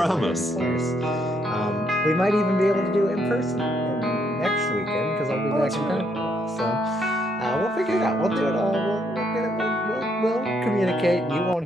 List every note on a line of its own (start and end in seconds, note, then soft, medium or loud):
0.17 2.31 E2 soft
0.60 2.74 B2 soft
1.03 3.17 D#3 soft
1.45 2.30 G#3 soft
1.89 4.03 G#4 soft
2.31 4.02 G#3 soft
2.74 4.88 E2 soft
3.17 5.30 B2 soft
3.60 5.31 D#3 soft
4.03 4.86 G#3 soft
4.45 5.31 G#4 soft
4.88 5.31 G#3 soft
5.31 7.45 A2 soft
5.73 6.15 E3 soft
6.16 8.30 E3 soft
6.59 7.44 A3 soft
7.02 9.60 F#4 soft
7.45 9.16 A3 soft
7.88 10.02 A2 soft
8.32 8.73 E3 soft
8.74 10.45 E3 soft
9.17 10.02 A3 soft
9.60 11.53 F#4 soft
10.02 10.49 A3 soft
10.46 11.53 B2 soft
10.88 11.29 D#3 soft
11.31 11.53 D#3 soft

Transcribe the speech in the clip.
promise. in place. Um, we might even be able to do it in person in next weekend because I'll be Oh, back in town for a while. So uh, we'll figure it out. We'll do it all. We'll we'll get it. We'll we'll we'll communicate, and you won't